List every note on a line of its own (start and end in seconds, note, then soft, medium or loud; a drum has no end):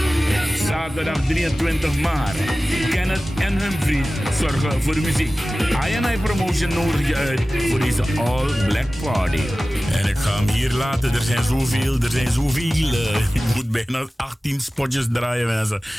0.00 1.14 G#2 medium
0.00 1.14 D#3 medium
0.04 0.08 G#2 medium
0.16 0.22 G#2 medium
0.26 0.39 G#2 loud
0.38 0.47 B2 medium
0.49 0.52 G#2 medium
0.60 0.72 G#3 loud
0.71 0.80 B2 loud
1.05 1.13 G3 medium
1.15 13.59 G#2 medium
1.15 1.19 G#2 medium
1.15 13.59 D#3 medium
1.15 kick loud
1.15 closed hi-hat loud
1.15 closed hi-hat medium
1.15 crash loud
1.15 sub drop medium
1.27 1.37 G#1 medium
1.27 closed hi-hat soft
1.27 closed hi-hat medium
1.37 1.48 G#1 loud
1.37 closed hi-hat medium
1.37 open hi-hat loud
1.49 1.59 G#1 medium
1.49 1.55 G2 medium
1.49 closed hi-hat medium
1.59 kick loud
1.59 snare loud
1.59 closed hi-hat medium
1.59 closed hi-hat loud
1.71 1.81 G#1 medium
1.71 1.75 G#2 medium
1.71 closed hi-hat medium
1.82 1.93 G#1 loud
1.82 closed hi-hat medium
1.82 open hi-hat medium
1.93 closed hi-hat medium
2.04 kick loud
2.04 closed hi-hat medium
2.16 2.26 G#1 medium
2.16 2.25 C#3 loud
2.16 closed hi-hat medium
2.26 2.38 G#1 loud
2.26 2.30 G2 loud
2.26 closed hi-hat medium
2.26 open hi-hat loud
2.38 2.44 G2 medium
2.38 snare soft
2.38 closed hi-hat medium
2.48 2.55 B3 loud
2.48 kick loud
2.48 snare loud
2.48 clap loud
2.48 closed hi-hat loud
2.48 closed hi-hat medium
2.60 2.70 G#1 medium
2.60 2.69 G#2 medium
2.60 closed hi-hat medium
2.70 2.82 G#1 loud
2.70 2.77 G#3 medium
2.70 snare medium
2.70 closed hi-hat medium
2.70 open hi-hat medium
2.82 2.86 B2 loud
2.82 closed hi-hat medium
2.82 closed hi-hat soft
2.92 kick loud
2.92 closed hi-hat medium
2.92 closed hi-hat loud
3.04 3.15 G#1 medium
3.04 3.13 C#3 loud
3.04 closed hi-hat medium
3.15 3.26 G#1 loud
3.15 3.19 G2 loud
3.15 closed hi-hat medium
3.15 open hi-hat loud
3.27 3.37 G#1 medium
3.27 closed hi-hat medium
3.37 3.44 B3 loud
3.37 kick loud
3.37 snare loud
3.37 closed hi-hat loud
3.37 closed hi-hat medium
3.49 3.59 G#1 medium
3.49 3.58 G#2 medium
3.49 closed hi-hat medium
3.60 3.71 G#1 loud
3.60 3.66 G#3 medium
3.60 closed hi-hat medium
3.60 open hi-hat medium
3.71 closed hi-hat medium
3.82 3.88 A#2 loud
3.82 kick loud
3.82 closed hi-hat medium
3.93 4.03 G#1 medium
3.93 4.06 C#3 loud
3.93 snare medium
3.93 closed hi-hat medium
4.04 4.15 G#1 loud
4.04 4.11 G#2 medium
4.04 closed hi-hat medium
4.04 open hi-hat loud
4.16 4.22 G#2 medium
4.16 closed hi-hat medium
4.26 4.40 B3 loud
4.26 kick loud
4.26 snare loud
4.26 clap loud
4.26 closed hi-hat medium
4.26 closed hi-hat loud
4.38 4.48 G#1 medium
4.38 4.44 G#2 medium
4.38 closed hi-hat medium
4.49 4.60 G#1 loud
4.49 4.62 G2 medium
4.49 closed hi-hat medium
4.49 open hi-hat loud
4.60 4.69 G#2 loud
4.60 closed hi-hat medium
4.71 4.75 G#2 medium
4.71 kick loud
4.71 closed hi-hat medium
4.71 closed hi-hat loud
4.82 4.92 G#1 medium
4.82 closed hi-hat soft
4.82 closed hi-hat medium
4.93 5.04 G#1 loud
4.93 closed hi-hat medium
4.93 open hi-hat loud
5.05 5.15 G#1 medium
5.05 5.11 G2 medium
5.05 closed hi-hat medium
5.15 kick loud
5.15 snare loud
5.15 closed hi-hat loud
5.15 closed hi-hat medium
5.27 5.37 G#1 medium
5.27 5.30 G#2 medium
5.27 closed hi-hat medium
5.37 5.49 G#1 loud
5.37 closed hi-hat medium
5.37 open hi-hat loud
5.49 closed hi-hat medium
5.59 kick loud
5.59 closed hi-hat medium
5.71 5.81 G#1 medium
5.71 5.80 C#3 loud
5.71 closed hi-hat medium
5.82 5.93 G#1 loud
5.82 5.86 G2 loud
5.82 closed hi-hat medium
5.82 open hi-hat loud
5.93 5.99 G2 medium
5.93 snare soft
5.93 closed hi-hat medium
6.03 6.11 B3 loud
6.03 kick loud
6.03 snare loud
6.03 clap loud
6.03 closed hi-hat medium
6.03 closed hi-hat loud
6.16 6.26 G#1 medium
6.16 6.25 G#2 medium
6.16 closed hi-hat medium
6.26 6.38 G#1 loud
6.26 6.33 G#3 medium
6.26 snare medium
6.26 closed hi-hat medium
6.26 open hi-hat loud
6.37 6.42 B2 loud
6.37 closed hi-hat soft
6.37 closed hi-hat medium
6.47 kick loud
6.47 closed hi-hat medium
6.60 6.70 G#1 medium
6.60 6.69 C#3 loud
6.60 closed hi-hat medium
6.71 6.82 G#1 loud
6.71 6.75 G2 loud
6.71 snare loud
6.71 closed hi-hat medium
6.71 open hi-hat loud
6.76 snare medium
6.76 closed hi-hat medium
6.82 6.93 G#1 medium
6.82 snare loud
6.82 closed hi-hat medium
6.87 snare medium
6.87 closed hi-hat medium
6.93 6.99 B3 loud
6.93 kick loud
6.93 snare loud
6.93 closed hi-hat medium
7.05 7.15 G#1 medium
7.05 7.13 G#2 medium
7.05 closed hi-hat medium
7.15 7.27 G#1 loud
7.15 7.22 G#3 medium
7.15 open hi-hat medium
7.27 closed hi-hat medium
7.38 7.44 A#2 loud
7.38 kick loud
7.38 closed hi-hat medium
7.49 7.59 G#1 medium
7.49 7.61 C#3 loud
7.49 snare medium
7.49 closed hi-hat medium
7.60 7.71 G#1 loud
7.60 7.66 G#2 medium
7.60 closed hi-hat medium
7.60 open hi-hat loud
7.71 7.77 G#2 medium
7.71 closed hi-hat medium
7.82 7.95 B3 loud
7.82 kick loud
7.82 snare loud
7.82 clap loud
7.82 closed hi-hat medium
7.82 closed hi-hat loud
7.93 8.04 G#1 medium
7.93 7.99 G#2 medium
7.93 closed hi-hat medium
8.04 8.16 G#1 loud
8.04 8.17 G2 medium
8.04 closed hi-hat medium
8.04 open hi-hat loud
8.16 8.24 G#2 loud
8.16 closed hi-hat medium
8.26 8.30 G#2 medium
8.26 kick loud
8.26 closed hi-hat medium
8.37 8.48 G#1 medium
8.37 closed hi-hat soft
8.37 closed hi-hat medium
8.49 8.60 G#1 loud
8.49 closed hi-hat medium
8.49 open hi-hat loud
8.60 8.71 G#1 medium
8.60 8.66 G2 medium
8.60 closed hi-hat medium
8.71 kick loud
8.71 snare loud
8.71 closed hi-hat medium
8.82 8.93 G#1 medium
8.82 8.86 G#2 medium
8.82 closed hi-hat medium
8.93 9.04 G#1 loud
8.93 closed hi-hat medium
8.93 open hi-hat medium
9.04 closed hi-hat medium
9.15 kick loud
9.15 closed hi-hat medium
9.27 9.37 G#1 medium
9.27 9.36 C#3 loud
9.27 closed hi-hat medium
9.37 9.49 G#1 loud
9.37 9.41 G2 loud
9.37 closed hi-hat medium
9.37 open hi-hat loud
9.49 9.55 G2 medium
9.49 snare soft
9.49 closed hi-hat medium
9.59 9.66 B3 loud
9.59 kick loud
9.59 snare loud
9.59 clap loud
9.59 closed hi-hat medium
9.71 9.81 G#1 medium
9.71 9.80 G#2 medium
9.71 closed hi-hat medium
9.81 9.93 G#1 loud
9.81 9.88 G#3 medium
9.81 snare medium
9.81 closed hi-hat medium
9.81 open hi-hat medium
9.93 9.97 B2 loud
9.93 closed hi-hat medium
9.93 closed hi-hat soft
10.04 kick loud
10.04 closed hi-hat medium
10.16 10.26 G#1 medium
10.16 10.24 C#3 loud
10.16 closed hi-hat medium
10.26 10.37 G#1 loud
10.26 10.30 G2 loud
10.26 closed hi-hat medium
10.26 open hi-hat loud
10.38 10.48 G#1 medium
10.38 10.44 G2 medium
10.38 closed hi-hat medium
10.48 10.55 B3 loud
10.48 kick loud
10.48 snare loud
10.48 closed hi-hat medium
10.60 10.70 G#1 medium
10.60 10.69 G#2 medium
10.60 closed hi-hat medium
10.70 10.82 G#1 loud
10.70 10.77 G#3 medium
10.70 closed hi-hat medium
10.70 open hi-hat medium
10.82 closed hi-hat medium
10.93 10.99 A#2 loud
10.93 kick loud
10.93 closed hi-hat medium
11.04 11.15 G#1 medium
11.04 11.17 C#3 loud
11.04 snare medium
11.04 closed hi-hat medium
11.15 11.27 G#1 loud
11.15 11.22 G#2 medium
11.15 closed hi-hat medium
11.15 open hi-hat loud
11.27 11.33 G#2 medium
11.27 closed hi-hat medium
11.37 11.50 B3 loud
11.37 kick loud
11.37 snare loud
11.37 clap loud
11.37 closed hi-hat medium
11.49 11.59 G#1 medium
11.49 11.55 G#2 medium
11.49 closed hi-hat medium
11.60 11.71 G#1 loud
11.60 closed hi-hat medium
11.60 open hi-hat medium
11.71 11.80 G#2 loud
11.71 closed hi-hat medium
11.82 kick loud
11.82 closed hi-hat loud
11.82 closed hi-hat medium
11.93 12.04 G#1 medium
11.93 closed hi-hat medium
11.93 closed hi-hat soft
12.04 12.15 G#1 loud
12.04 closed hi-hat medium
12.04 open hi-hat loud
12.16 12.26 G#1 medium
12.16 12.22 G2 medium
12.16 closed hi-hat medium
12.26 kick loud
12.26 snare loud
12.26 closed hi-hat medium
12.38 12.48 G#1 medium
12.38 12.41 G#2 medium
12.38 closed hi-hat medium
12.48 12.60 G#1 loud
12.48 closed hi-hat medium
12.48 open hi-hat medium
12.60 closed hi-hat medium
12.71 kick loud
12.71 closed hi-hat medium
12.82 12.92 G#1 medium
12.82 12.91 C#3 loud
12.82 closed hi-hat medium
12.93 13.04 G#1 loud
12.93 12.97 G2 loud
12.93 closed hi-hat medium
12.93 open hi-hat loud
13.04 13.10 G2 medium
13.04 snare soft
13.04 closed hi-hat medium
13.15 13.22 B3 loud
13.15 kick loud
13.15 snare loud
13.15 clap loud
13.15 closed hi-hat medium
13.27 13.37 G#1 medium
13.27 13.36 G#2 medium
13.27 closed hi-hat medium
13.37 13.49 G#1 loud
13.37 13.44 G#3 medium
13.37 snare medium
13.37 closed hi-hat medium
13.37 open hi-hat medium
13.43 snare medium
13.43 closed hi-hat medium
13.48 13.53 B2 loud
13.48 snare medium
13.48 closed hi-hat medium
13.54 snare medium
13.54 closed hi-hat medium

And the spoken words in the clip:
Zaterdag 23 maart. Kenneth en Humphrey zorgen voor de muziek. INI Promotion nodig je uit voor deze All Black Party. En ik ga hem hier laten. Er zijn zoveel, er zijn zoveel. Uh, ik moet bijna 18 spotjes draaien, mensen.